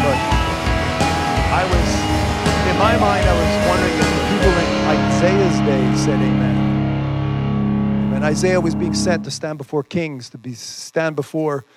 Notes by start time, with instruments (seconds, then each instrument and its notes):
Already playing: picked electric bass E1, overdriven electric guitar E2 B2 E3 F#3, clean electric guitar E2 B2 E3 G#4, string section E4 G#4 F#5 B5, electric slide guitar G#5
0.00 overdriven electric guitar B3 E4, clean electric guitar B4
0.13 overdriven electric guitar E3 F#3 B3 E4, electric slide guitar A5
0.31 picked electric bass E1, clean electric guitar E4 C#5, electric slide guitar B5, kick, open hi-hat
0.48 overdriven electric guitar E3 F#3 B3 E4
0.66 picked electric bass E1, overdriven electric guitar E3 F#3 B3 E4, clean electric guitar C#5, kick, open hi-hat
0.83 overdriven electric guitar E3 F#3 B3 E4
1.00 picked electric bass E1, overdriven electric guitar E2 B2 E3 F#3 B3, electric slide guitar G#5, snare, open hi-hat
1.04 overdriven electric guitar E4
1.17 overdriven electric guitar E3 F#3 B3 E4
1.36 picked electric bass E1, overdriven electric guitar E3 F#3 B3 E4, clean electric guitar E5, kick, open hi-hat
1.53 overdriven electric guitar E3 F#3 B3 E4
1.71 picked electric bass D#1, overdriven electric guitar G#2 D#3 G#3 B3 D#4 G#4, string section B4 D#5 B5, clean electric guitar D#5, kick, open hi-hat
2.07 picked electric bass D#1, clean electric guitar D#3, overdriven electric guitar G#3 B3 D#4 G#4, open hi-hat
2.26 overdriven electric guitar G#3 B3 D#4 G#4
2.45 picked electric bass D#1, overdriven electric guitar G#2 D#3 G#3 B3 D#4 G#4, clean electric guitar C#5, snare, open hi-hat
2.65 overdriven electric guitar G#3 B3 D#4 G#4
2.82 picked electric bass D#1, overdriven electric guitar G#3 B3 D#4, clean electric guitar B4, electric slide guitar E5, muted overdriven electric guitar stroke, open hi-hat
2.86 overdriven electric guitar G#4
3.01 overdriven electric guitar B3 D#4 G#4, electric slide guitar F#5
3.06 overdriven electric guitar G#3
3.18 clean electric guitar G#4 C#5, electric slide guitar D#5, open hi-hat
3.23 picked electric bass D#1, kick
3.41 overdriven electric guitar G#3 B3 D#4 G#4
3.60 picked electric bass D#1, overdriven electric guitar G#3 B3 D#4, clean electric guitar C#5, open hi-hat
3.64 overdriven electric guitar G#4
3.77 overdriven electric guitar G#4, electric slide guitar B4
3.82 overdriven electric guitar G#3 B3 D#4
3.99 picked electric bass D#1, overdriven electric guitar G#2 D#3 G#3 B3, clean electric guitar G#4, electric slide guitar B4, snare, open hi-hat
4.03 overdriven electric guitar D#4 G#4
4.20 overdriven electric guitar G#3 B3 D#4 G#4
4.40 picked electric bass C#1, overdriven electric guitar C#2 G#2 C#3 G#3, string section G#3 C#4 F4 C#5 F5, electric slide guitar C#5, clean electric guitar C#5, kick, crash
4.44 overdriven electric guitar F4